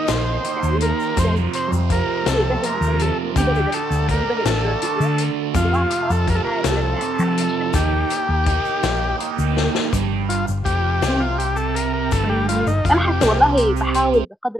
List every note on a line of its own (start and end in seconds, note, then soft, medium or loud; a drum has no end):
0.00 0.12 D#4 medium
0.06 0.36 A#1 medium
0.06 0.42 D#3 medium
0.06 0.44 A#3 medium
0.06 0.45 D#4 medium
0.06 0.77 C5 medium
0.06 snare loud
0.06 closed hi-hat medium
0.06 shaker medium
0.43 1.14 D#3 medium
0.43 1.15 A#3 medium
0.43 1.16 D#4 medium
0.43 closed hi-hat medium
0.63 0.91 D#2 medium
0.63 shaker medium
0.81 1.19 A#4 medium
0.81 closed hi-hat medium
0.81 shaker soft
1.00 shaker soft
1.15 1.88 F2 medium
1.15 1.46 F2 medium
1.15 1.90 C3 medium
1.15 1.92 F3 loud
1.15 1.35 C5 loud
1.15 kick loud
1.15 closed hi-hat medium
1.15 shaker medium
1.36 shaker soft
1.53 1.71 C5 medium
1.53 closed hi-hat medium
1.72 2.00 F2 medium
1.72 shaker medium
1.90 2.28 F2 medium
1.90 2.26 C3 medium
1.90 2.25 F3 medium
1.90 2.28 A#4 medium
1.90 kick medium
1.90 closed hi-hat medium
2.26 2.55 C2 medium
2.26 2.61 F2 medium
2.26 2.63 C3 medium
2.26 2.65 F3 medium
2.26 2.65 A4 medium
2.26 snare loud
2.26 closed hi-hat medium
2.26 shaker medium
2.62 3.33 F2 medium
2.62 3.34 C3 medium
2.62 3.37 F3 medium
2.62 3.02 A#4 medium
2.62 closed hi-hat medium
2.81 3.09 D#2 medium
2.81 shaker medium
2.99 3.18 A4 medium
2.99 closed hi-hat medium
3.36 3.64 D2 medium
3.36 4.07 D3 medium
3.36 4.10 A3 medium
3.36 4.10 D4 loud
3.36 3.74 G4 medium
3.36 kick loud
3.36 closed hi-hat loud
3.36 shaker loud
3.55 shaker soft
3.72 4.07 A4 medium
3.72 closed hi-hat medium
3.91 4.19 D2 medium
3.91 shaker medium
4.08 4.47 D3 medium
4.08 4.46 A3 medium
4.08 4.44 D4 medium
4.08 4.36 A#4 medium
4.08 kick medium
4.08 closed hi-hat medium
4.37 4.45 A#4 medium
4.45 4.74 A1 medium
4.45 4.81 D3 medium
4.45 4.82 A3 medium
4.45 4.84 D4 medium
4.45 5.24 A4 medium
4.45 snare loud
4.45 closed hi-hat medium
4.45 shaker medium
4.82 5.53 D3 medium
4.82 5.53 A3 medium
4.82 5.54 D4 medium
4.82 closed hi-hat medium
5.00 5.28 D3 medium
5.00 shaker medium
5.18 closed hi-hat medium
5.54 6.26 F2 medium
5.54 5.83 F2 medium
5.54 6.27 C3 medium
5.54 6.29 F3 medium
5.54 6.12 F4 medium
5.54 kick loud
5.54 closed hi-hat medium
5.54 shaker medium
5.74 shaker soft
5.90 closed hi-hat medium
6.10 6.38 F2 medium
6.10 6.29 A4 medium
6.10 shaker medium
6.27 6.65 F2 medium
6.27 6.64 C3 medium
6.27 6.62 F3 medium
6.27 6.36 A#4 medium
6.27 kick medium
6.27 closed hi-hat medium
6.35 6.42 A4 medium
6.44 6.66 A#4 medium
6.63 6.93 C2 medium
6.63 6.99 F2 medium
6.63 7.01 C3 medium
6.63 7.02 F3 medium
6.63 snare loud
6.63 closed hi-hat loud
6.63 shaker medium
6.67 7.79 A4 medium
7.00 7.71 F2 medium
7.00 7.72 C3 medium
7.00 7.73 F3 medium
7.00 closed hi-hat medium
7.19 7.48 F3 medium
7.19 shaker medium
7.38 closed hi-hat medium
7.73 8.02 D#2 medium
7.73 8.44 D#3 medium
7.73 8.46 A#3 medium
7.73 8.48 D#4 medium
7.73 9.17 G4 medium
7.73 kick loud
7.73 closed hi-hat loud
7.73 shaker loud
8.10 closed hi-hat medium
8.10 shaker soft
8.29 8.57 D#2 medium
8.46 8.84 D#3 medium
8.46 8.83 A#3 medium
8.46 8.81 D#4 medium
8.46 kick medium
8.46 closed hi-hat medium
8.65 shaker soft
8.82 9.12 A#1 medium
8.82 9.17 D#3 medium
8.82 9.18 A#3 medium
8.82 9.20 D#4 medium
8.82 snare loud
8.82 closed hi-hat medium
8.82 shaker medium
9.18 9.90 D#3 medium
9.18 9.91 A#3 medium
9.18 9.92 D#4 medium
9.18 closed hi-hat medium
9.39 9.67 D2 medium
9.39 shaker medium
9.57 snare medium
9.75 snare medium
9.75 shaker soft
9.92 10.44 G1 medium
9.92 10.46 G2 medium
9.92 kick loud
9.92 closed hi-hat medium
9.92 shaker loud
10.29 10.46 F4 medium
10.29 closed hi-hat medium
10.47 10.65 G1 medium
10.47 10.64 G2 medium
10.47 shaker medium
10.64 11.00 F1 medium
10.64 11.01 F2 medium
10.64 11.22 G4 medium
10.64 kick medium
10.64 closed hi-hat medium
10.64 shaker soft
11.01 12.08 C2 medium
11.01 12.10 C3 medium
11.01 snare loud
11.01 closed hi-hat medium
11.01 shaker medium
11.20 11.37 F4 medium
11.38 11.57 G4 medium
11.38 closed hi-hat medium
11.56 11.76 A4 medium
11.56 shaker medium
11.75 11.92 A#4 medium
11.75 closed hi-hat medium
11.94 12.13 A#4 medium
12.11 12.63 G1 medium
12.11 12.66 G2 medium
12.11 12.29 A4 medium
12.11 kick loud
12.11 closed hi-hat medium
12.11 shaker medium
12.29 12.47 G4 medium
12.49 12.67 F4 medium
12.49 closed hi-hat medium
12.66 12.84 G1 medium
12.66 12.84 G2 medium
12.66 12.86 D#4 medium
12.66 shaker medium
12.84 13.19 F1 medium
12.84 13.20 F2 medium
12.84 13.02 F4 medium
12.84 kick medium
12.84 closed hi-hat medium
12.84 shaker soft
13.05 13.38 G4 medium
13.21 14.25 C2 loud
13.21 14.25 C3 loud
13.21 snare loud
13.21 closed hi-hat loud
13.21 shaker medium
13.57 closed hi-hat medium
13.77 shaker medium
13.94 closed hi-hat medium
14.13 shaker soft